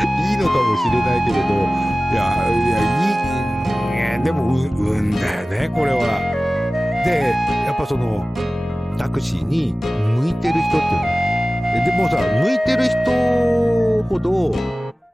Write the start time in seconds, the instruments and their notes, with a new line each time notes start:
Already playing: nylon-string guitar C3 A#3 G#4 E5, flute G#5
0.01 fretless electric bass C2
0.41 fretless electric bass F1, nylon-string guitar F3 C4 G#4, flute C6
0.46 nylon-string guitar D#5
0.74 flute G#5
0.89 fretless electric bass F1
1.29 fretless electric bass C2, nylon-string guitar F3 C4 G#4, flute G#5
1.34 nylon-string guitar D#5
1.91 fretless electric bass F1
2.36 fretless electric bass F1
2.77 fretless electric bass F1, nylon-string guitar F3 C4 G#4
2.82 nylon-string guitar D#5
3.24 fretless electric bass F1
3.65 fretless electric bass C2, nylon-string guitar F3 C4 G#4
3.70 nylon-string guitar D#5
4.26 fretless electric bass F2
4.71 fretless electric bass F1
5.12 fretless electric bass A#1, nylon-string guitar A#3 G#4 C#5
5.17 nylon-string guitar D#5
5.60 fretless electric bass A#1
5.73 flute F5
6.00 fretless electric bass F1, nylon-string guitar A#3 G#4 A#4 C#5
6.05 nylon-string guitar D#5
6.33 flute C#5
6.61 fretless electric bass A#1
6.72 flute D#5
6.92 flute F5
7.06 fretless electric bass A#1
7.21 flute G#5
7.47 fretless electric bass A#1, nylon-string guitar A#3 G#4 C5 C#5
7.51 nylon-string guitar D#5
7.95 fretless electric bass A#1
8.35 fretless electric bass F1, nylon-string guitar A#3 G#4 C5 C#5
8.40 nylon-string guitar D#5
8.97 fretless electric bass A#1
9.42 fretless electric bass A#1
9.82 fretless electric bass A#1, nylon-string guitar A#3 G#4 C5 C#5
9.87 nylon-string guitar D#5
10.30 fretless electric bass A#1
10.44 flute G#5
10.70 fretless electric bass F1, nylon-string guitar A#3 G#4 C5 C#5
10.75 nylon-string guitar D#5
11.03 flute F5
11.31 fretless electric bass A#1
11.62 flute F5
11.77 fretless electric bass A#1
12.17 fretless electric bass A#1, nylon-string guitar A#3 G#4 C5 C#5, flute D#5
12.22 nylon-string guitar D#5
12.66 fretless electric bass A#1
13.06 fretless electric bass F1, nylon-string guitar A#3 G#4 C5 C#5
13.11 nylon-string guitar D#5
13.67 fretless electric bass A#1
14.13 fretless electric bass A#1
14.53 fretless electric bass C2, nylon-string guitar C3 A#3 G#4
14.58 nylon-string guitar E5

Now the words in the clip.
いいのかもしれないけれど、いや、いや、いい、いやでも、う、うんだよね、これは。で、やっぱその、タクシーに向いてる人っていうの？でもさ、向いてる人ほど、